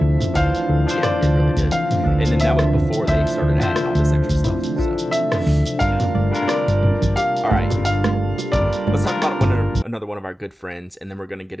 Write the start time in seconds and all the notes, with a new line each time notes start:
Already playing: C3 D3 F3 A3 C4 D4 E4 A4 C5 E5
0.01 D2
0.21 mid tom, open hi-hat, shaker
0.34 D2 E3 F3 D4 C5 F5, kick, open hi-hat, shaker
0.55 open hi-hat, shaker
0.69 D2 A4
0.86 F3 D4 F5, shaker
0.91 C5
1.03 F4 D5, cross-stick, mid tom, open hi-hat, shaker
1.22 D2, open hi-hat, shaker
1.57 D2, kick, open hi-hat, shaker
1.71 E3 F5, open hi-hat, shaker
1.91 mid tom, open hi-hat, shaker
2.03 D2 E3 F3 D4, kick
2.07 A4
2.25 open hi-hat, shaker
2.40 E5, open hi-hat, shaker
2.59 cross-stick, open hi-hat, shaker
2.73 mid tom
2.93 open hi-hat, shaker
3.07 D2 F3 D4 E4 C5 E5, kick, open hi-hat, shaker
3.27 open hi-hat, shaker
3.42 D2 A4
3.59 F3 D4 E5, mid tom, open hi-hat, shaker
3.63 C5
3.76 F4, cross-stick, open hi-hat, shaker
3.95 D2, open hi-hat, shaker
4.29 D2, kick, open hi-hat, shaker
4.44 E4, kick, mid tom, open hi-hat, shaker
4.63 open hi-hat, shaker
4.76 F3 D4 F4 E5, kick
4.81 A4
4.98 open hi-hat, shaker
5.11 E5, open hi-hat, shaker
5.32 cross-stick, mid tom, open hi-hat, shaker
5.47 D2
5.66 open hi-hat, shaker
5.79 G1 G3 A#3 D4 F4 A#4 F5 A5, kick, open hi-hat, shaker
6.00 mid tom, open hi-hat, high bongo, shaker
6.15 G1 D5, high conga
6.31 G3 D4 F4, shaker
6.36 A#4
6.48 A#4 D5, cross-stick, open hi-hat, high bongo, shaker
6.68 G1, open hi-hat, shaker
6.83 mid tom
7.02 G1, kick, open hi-hat, low conga, shaker
7.16 G4 F5, open hi-hat, high bongo, shaker
7.37 open hi-hat, shaker
7.49 G1 G3 D4 F4, kick, high conga
7.53 A4
7.70 mid tom, open hi-hat, high bongo, shaker
7.85 F5, open hi-hat, shaker
8.04 cross-stick, open hi-hat, high conga, shaker
8.38 open hi-hat, high bongo, shaker
8.52 G1 G3 D4 F4 A#4 D5, kick, mid tom, open hi-hat, shaker
8.73 open hi-hat, shaker
8.87 G1 D5, high bongo, high conga
9.04 G3 D4 F4, open hi-hat, shaker
9.08 A#4
9.22 A#4, cross-stick, open hi-hat, shaker
9.41 G1, mid tom, open hi-hat, shaker
9.55 high bongo
9.75 G1, kick, open hi-hat, low conga, shaker